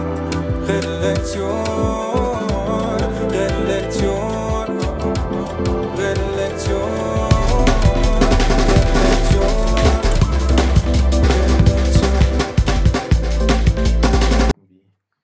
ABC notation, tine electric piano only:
X:1
M:4/4
L:1/16
Q:"Swing 16ths" 1/4=165
K:Ddor
V:1 name="Tine electric piano"
[E,CDB]3 [E,CDB] z3 [E,CDB] z3 [E,CDB] z4 | z3 [G,CA]2 z2 [G,CA] z2 [G,CA] z2 [G,CA]3- | [G,CA]3 [G,CA] z3 [G,CA] z3 [G,CA] z4 | z3 [G,CFA]2 z2 [G,CFA] z2 [G,CFA] z2 [G,CFA]3 |
z16 | z3 [CFe]2 z2 [CFe] z2 [CFe] z2 [CFe]3- | [CFe]3 [CFe] z3 [CFe] z3 [CFe] z4 | z3 [B,Ed]2 z2 [B,Ed] z2 [B,Ed] z2 [B,Ed]3- |
[B,Ed]3 [B,Ed] z3 [B,Ed] z3 [B,Ed] z4 | z3 [A,Gc]2 z2 [A,Gc] z2 [A,Gc] z2 [A,Gc]3 |]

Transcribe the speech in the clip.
Redlektion, Redlektion, Redlektion, Redlektion, Redlektion. machen und dann da einfach gucken, wie,